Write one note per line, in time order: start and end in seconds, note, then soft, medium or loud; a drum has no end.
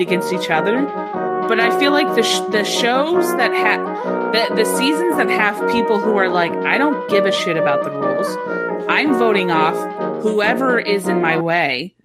0.06 0.31 D#2 medium
0.06 0.18 F#3 medium
0.06 0.17 D#4 medium
0.06 0.34 A#4 medium
0.06 0.33 A#4 medium
0.06 snare soft
0.20 snare soft
0.32 0.41 F#3 medium
0.32 0.40 D#4 medium
0.32 0.56 B4 medium
0.32 0.52 B4 medium
0.32 snare soft
0.42 snare soft
0.51 0.85 A#1 medium
0.51 0.63 F#3 medium
0.51 0.62 D#4 medium
0.51 0.78 A#4 medium
0.51 kick medium
0.55 0.77 A#4 medium
0.75 0.83 F#3 medium
0.75 0.83 D#4 medium
0.75 1.15 G#4 medium
0.75 snare soft
0.87 snare soft
0.94 1.02 F#3 medium
0.94 1.03 D#4 medium
0.94 snare soft
1.05 snare soft
1.13 1.40 D#2 medium
1.13 1.24 F#3 medium
1.13 1.25 D#4 medium
1.13 2.94 F#4 loud
1.13 2.94 F#4 medium
1.13 kick medium
1.38 1.46 F#3 medium
1.38 1.49 D#4 medium
1.38 snare soft
1.59 1.86 A#1 medium
1.59 1.69 F#3 medium
1.59 1.71 D#4 medium
1.59 snare soft
1.85 1.94 F#3 medium
1.85 1.95 D#4 medium
1.85 snare soft
1.96 snare soft
2.05 2.30 D#2 medium
2.05 2.15 F#3 medium
2.05 2.17 D#4 medium
2.05 snare soft
2.19 snare soft
2.32 2.40 F#3 medium
2.32 2.40 D#4 medium
2.32 snare soft
2.41 snare soft
2.51 2.85 A#1 medium
2.51 2.61 F#3 medium
2.51 2.61 D#4 medium
2.51 kick medium
2.74 2.82 F#3 medium
2.74 2.83 D#4 medium
2.74 snare soft
2.84 snare soft
2.93 3.01 F#3 medium
2.93 3.01 D#4 medium
2.93 snare soft
3.04 snare soft
3.12 3.38 B1 loud
3.12 3.23 F#3 medium
3.12 3.23 D#4 medium
3.12 3.37 F4 medium
3.12 kick medium
3.38 3.46 F#3 medium
3.38 3.49 D#4 medium
3.38 3.87 F#4 loud
3.38 3.88 F#4 medium
3.38 snare soft
3.58 3.84 F#2 medium
3.58 3.69 F#3 medium
3.58 3.70 D#4 medium
3.58 snare soft
3.84 3.92 F#3 soft
3.84 3.93 D#4 medium
3.84 4.02 G#4 medium
3.84 4.00 G#4 medium
3.84 snare soft
3.95 4.06 B4 medium
3.95 snare soft
4.00 4.30 B1 loud
4.00 4.14 F#3 medium
4.00 4.10 B4 medium
4.04 4.15 D#4 medium
4.04 4.44 A#4 medium
4.04 4.45 A#4 medium
4.04 snare soft
4.19 snare soft
4.28 4.37 F#3 medium
4.28 4.39 D#4 medium
4.33 snare soft
4.42 4.50 B4 medium
4.42 4.49 B4 medium
4.42 snare soft
4.49 4.83 F#2 medium
4.49 4.59 F#3 medium
4.49 4.59 D#4 medium
4.49 4.76 B4 medium
4.49 4.78 B4 medium
4.49 kick medium
4.73 4.81 F#3 medium
4.73 4.80 D#4 medium
4.73 5.15 A#4 medium
4.73 snare soft
4.84 snare soft
4.91 5.01 F#3 medium
4.91 4.99 D#4 medium
4.91 snare soft
5.03 snare soft
5.09 5.36 B1 medium
5.09 5.21 F#3 medium
5.09 5.20 D#4 medium
5.09 kick medium
5.13 5.40 F#4 medium
5.13 5.41 F#4 medium
5.26 snare soft
5.36 5.45 F#3 medium
5.36 5.44 D#4 medium
5.36 5.58 G#4 medium
5.36 snare soft
5.49 snare soft
5.55 5.81 F#2 medium
5.55 5.69 F#3 medium
5.55 5.67 D#4 medium
5.55 6.06 A#4 medium
5.60 6.05 A#4 medium
5.60 snare soft
5.72 snare soft
5.82 5.92 F#3 medium
5.82 5.91 D#4 medium
5.95 snare soft
6.01 6.28 B1 medium
6.01 6.14 F#3 medium
6.01 6.12 D#4 medium
6.01 6.29 B4 medium
6.01 6.32 B4 medium
6.01 kick medium
6.01 snare soft
6.16 snare soft
6.27 6.37 F#3 soft
6.27 6.36 D#4 medium
6.27 6.43 G#4 medium
6.27 6.44 G#4 medium
6.27 snare soft
6.38 6.48 B4 medium
6.38 snare soft
6.43 6.92 A#4 loud
6.43 6.50 B4 medium
6.48 6.82 F#2 medium
6.48 6.58 F#3 medium
6.48 6.58 D#4 medium
6.48 6.93 A#4 medium
6.48 kick medium
6.60 snare soft
6.71 6.79 F#3 medium
6.71 6.79 D#4 soft
6.71 snare soft
6.81 snare soft
6.89 6.99 F#3 soft
6.89 6.97 D#4 medium
6.89 7.10 B4 medium
6.89 snare soft
7.00 snare soft
7.08 7.35 D#2 medium
7.08 7.21 F#3 medium
7.08 7.18 D#4 medium
7.08 7.39 D5 loud
7.08 7.40 D5 medium
7.08 kick medium
7.33 7.43 F#3 medium
7.33 7.42 D#4 medium
7.33 snare soft
7.37 7.56 D#5 medium
7.37 7.57 D#5 medium
7.52 7.80 A#1 medium
7.52 7.66 F#3 medium
7.52 7.63 D#4 soft
7.52 snare soft
7.57 7.81 D5 medium
7.57 7.81 D5 loud
7.79 7.90 F#3 soft
7.79 7.87 D#4 medium
7.79 snare soft
7.83 8.03 D#5 medium
7.83 8.04 D#5 medium
7.90 snare soft
7.99 8.25 D#2 medium
7.99 8.10 F#3 medium
7.99 8.10 D#4 medium
7.99 8.28 D5 medium
7.99 8.29 D5 loud
7.99 snare soft
8.14 snare soft
8.24 8.34 F#3 medium
8.24 8.33 D#4 medium
8.24 8.48 B4 medium
8.24 8.50 B4 medium
8.24 snare soft
8.37 snare soft
8.45 8.79 A#1 medium
8.45 8.56 F#3 medium
8.45 8.55 D#4 medium
8.45 8.71 A#4 medium
8.45 8.72 A#4 medium
8.45 kick medium
8.69 8.77 F#3 medium
8.69 8.77 D#4 soft
8.69 9.07 G#4 medium
8.79 snare soft
8.86 8.96 F#3 medium
8.86 8.94 D#4 medium
8.86 snare soft
8.97 snare soft
9.05 9.31 D#2 medium
9.05 9.17 F#3 medium
9.05 9.16 D#4 medium
9.05 9.37 F#4 medium
9.05 9.36 F#4 loud
9.05 kick loud
9.32 9.41 F#3 medium
9.32 9.40 D#4 medium
9.32 9.56 A#4 medium
9.32 9.55 A#4 medium
9.32 snare soft
9.52 9.78 A#1 medium
9.52 9.63 F#3 medium
9.52 9.63 D#4 medium
9.52 10.25 G#4 medium
9.52 10.25 G#4 loud
9.52 snare soft
9.78 9.86 F#3 medium
9.78 9.86 D#4 medium
9.89 snare soft
9.97 10.23 D#2 medium
9.97 10.09 F#3 medium
9.97 10.07 D#4 medium
9.97 snare soft
10.13 snare soft
10.24 10.32 F#3 medium
10.24 10.32 D#4 medium
10.24 snare soft
10.36 snare soft
10.43 10.77 A#1 medium
10.43 10.53 F#3 medium
10.43 10.53 D#4 medium
10.43 kick medium
10.66 10.75 F#3 medium
10.66 10.74 D#4 medium
10.66 snare soft
10.85 10.94 F#3 medium
10.85 10.93 D#4 medium
10.85 snare soft
10.95 snare soft
11.04 11.29 B1 medium
11.04 11.16 F#3 medium
11.04 11.15 D#4 medium
11.04 11.32 F4 medium
11.04 11.31 F4 medium
11.04 kick medium
11.29 11.39 D#4 medium
11.29 11.38 F#4 medium
11.29 11.37 F#4 medium
11.29 snare soft
11.34 11.41 F#3 medium
11.34 11.41 F4 medium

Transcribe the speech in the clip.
against each other. But I feel like the sh- the shows that have the the seasons that have people who are like I don't give a shit about the rules. I'm voting off whoever is in my way,